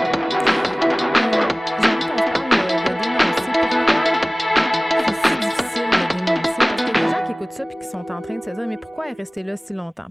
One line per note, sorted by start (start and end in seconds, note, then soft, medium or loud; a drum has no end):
0.00 0.12 E1 loud
0.00 6.91 E3 medium
0.00 6.94 E4 medium
0.00 1.46 F#4 medium
0.00 1.48 B4 medium
0.00 6.95 B4 medium
0.00 6.95 F#5 medium
0.05 tambourine soft
0.13 0.29 E1 loud
0.13 0.20 E3 medium
0.13 kick loud
0.13 closed hi-hat medium
0.31 1.14 G1 loud
0.31 closed hi-hat medium
0.31 tambourine medium
0.48 0.52 F#3 medium
0.48 snare loud
0.48 closed hi-hat medium
0.56 snare soft
0.65 0.72 F#3 medium
0.65 kick loud
0.65 closed hi-hat medium
0.65 tambourine medium
0.73 closed hi-hat soft
0.82 0.89 E4 medium
0.82 closed hi-hat medium
0.90 snare soft
0.90 closed hi-hat soft
0.99 1.06 B3 medium
0.99 closed hi-hat medium
0.99 tambourine medium
1.16 1.20 B3 medium
1.16 snare loud
1.16 closed hi-hat medium
1.24 snare soft
1.33 1.49 D2 loud
1.33 1.40 E4 medium
1.33 closed hi-hat medium
1.33 tambourine medium
1.41 snare soft
1.41 tambourine soft
1.50 1.57 E3 medium
1.50 6.91 E4 medium
1.50 6.93 A4 medium
1.50 kick loud
1.50 closed hi-hat medium
1.67 closed hi-hat medium
1.67 tambourine medium
1.84 1.88 E3 medium
1.84 snare loud
1.84 closed hi-hat medium
1.92 snare soft
2.01 2.05 E3 medium
2.01 closed hi-hat medium
2.01 tambourine medium
2.18 2.25 E4 medium
2.18 closed hi-hat medium
2.27 snare soft
2.27 closed hi-hat soft
2.35 2.39 E3 medium
2.35 kick loud
2.35 closed hi-hat medium
2.35 tambourine medium
2.52 2.62 E3 medium
2.52 snare loud
2.52 closed hi-hat medium
2.61 kick medium
2.69 2.76 E4 medium
2.69 closed hi-hat medium
2.69 tambourine medium
2.78 tambourine soft
2.86 2.93 B3 medium
2.86 kick loud
2.86 closed hi-hat medium
3.03 closed hi-hat medium
3.03 tambourine medium
3.20 3.24 F#3 medium
3.20 snare loud
3.20 closed hi-hat loud
3.29 snare soft
3.37 3.44 F#3 medium
3.37 kick loud
3.37 closed hi-hat medium
3.37 tambourine medium
3.54 3.61 E4 medium
3.54 closed hi-hat medium
3.63 snare soft
3.63 closed hi-hat soft
3.71 3.82 B3 loud
3.71 closed hi-hat medium
3.71 tambourine medium
3.88 3.99 E3 medium
3.88 snare loud
3.88 closed hi-hat medium
3.97 snare soft
4.06 4.12 E4 medium
4.06 closed hi-hat medium
4.06 tambourine medium
4.14 snare soft
4.14 tambourine soft
4.23 4.30 E3 medium
4.23 kick loud
4.23 closed hi-hat loud
4.40 closed hi-hat medium
4.40 tambourine medium
4.57 4.61 E3 medium
4.57 snare loud
4.57 closed hi-hat loud
4.65 snare soft
4.74 4.78 E3 medium
4.74 closed hi-hat medium
4.74 tambourine medium
4.91 4.98 E4 medium
4.91 closed hi-hat loud
4.99 snare soft
4.99 closed hi-hat soft
5.08 5.12 E3 medium
5.08 kick loud
5.08 closed hi-hat medium
5.08 tambourine medium
5.25 5.35 E3 medium
5.25 snare loud
5.25 closed hi-hat loud
5.33 kick medium
5.42 5.49 E4 medium
5.42 closed hi-hat medium
5.42 tambourine medium
5.50 tambourine soft
5.59 5.66 B3 medium
5.59 kick loud
5.59 closed hi-hat loud
5.76 closed hi-hat medium
5.76 tambourine medium
5.93 5.97 F#3 medium
5.93 snare loud
5.93 closed hi-hat loud
6.02 snare soft
6.02 closed hi-hat soft
6.10 6.17 F#3 medium
6.10 kick loud
6.10 closed hi-hat medium
6.10 tambourine medium
6.19 closed hi-hat soft
6.27 6.34 E4 medium
6.27 closed hi-hat loud
6.27 tambourine soft
6.36 snare soft
6.36 closed hi-hat soft
6.44 6.48 E4 loud
6.44 kick medium
6.44 closed hi-hat medium
6.44 tambourine medium
6.61 6.65 B3 medium
6.61 snare loud
6.61 closed hi-hat loud
6.70 snare soft
6.70 closed hi-hat soft
6.78 6.85 B3 loud
6.78 closed hi-hat medium
6.78 tambourine medium
6.87 snare soft
6.87 tambourine soft
6.95 7.11 E1 loud
6.95 7.11 E3 medium
6.95 7.11 G3 medium
6.95 8.28 E4 medium
6.95 7.11 F#4 medium
6.95 7.11 B4 medium
6.95 snare loud
6.95 open hi-hat medium